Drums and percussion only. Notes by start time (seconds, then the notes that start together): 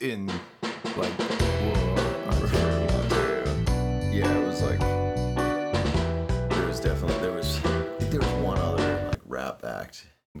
0.27 snare
0.63 snare
0.84 snare
1.02 snare
1.19 snare
1.30 snare
1.39 kick, snare, crash, tambourine
1.74 kick, closed hi-hat, tambourine
1.96 snare, closed hi-hat, tambourine
2.32 kick, closed hi-hat, tambourine
2.54 kick, snare, closed hi-hat, tambourine
2.71 closed hi-hat
2.88 kick, closed hi-hat, tambourine
3.01 snare
3.10 snare, closed hi-hat, tambourine
3.45 closed hi-hat, tambourine
3.67 kick, tambourine
4.01 tambourine
4.24 tambourine
4.59 tambourine
4.81 kick, tambourine
5.17 tambourine
5.38 tambourine
5.73 snare, tambourine
5.85 snare
5.94 kick, snare, closed hi-hat
6.29 kick, closed hi-hat
6.51 snare, closed hi-hat
6.86 kick, closed hi-hat
7.08 kick, snare, closed hi-hat
7.42 closed hi-hat
7.55 snare
7.64 snare, closed hi-hat
8.00 closed hi-hat
8.21 kick, snare, closed hi-hat
8.56 kick, closed hi-hat
8.78 snare, closed hi-hat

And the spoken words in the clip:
in like rural Ontario. Rural Ontario. Yeah, it was like there was definitely there was I think there was one other like rap act in